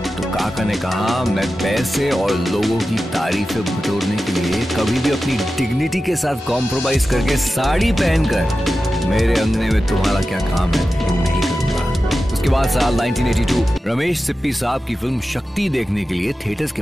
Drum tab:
CC |----------------|----------------|----------------|----------------|
HH |x-x-x-x-x-x-x-o-|x-x-x-x-x-x-x-o-|x-x-x-x-x-x-x-o-|x-x-x-x-x-x-x-o-|
SD |o---o---o---o---|o-o-o-o-o-o-o-o-|o-o-o-o-o-o-o-o-|oooooooooooooooo|
BD |o---o---o---o---|o---o---o---o---|o---o---o---o---|o---o---o---o---|

CC |----------------|x---------------|----------------|----------------|
HH |----------------|x-x-x-x-x-x-x-o-|x-x-x-x-x-x-x-o-|x-x-x-x-x-x-x-o-|
SD |----------------|---oo-o-----oo-o|---oo--oo---o---|---oo-o-----oo-o|
BD |----------------|o---------o--o--|----------o--o--|o---------o--o--|

CC |----------------|----------------|
HH |x-x-x-x-x-x-x-o-|x-x-x-x-x-x-x-o-|
SD |---oo--oo---o---|---oo-o-----oo--|
BD |----------o--o--|o---------o--o--|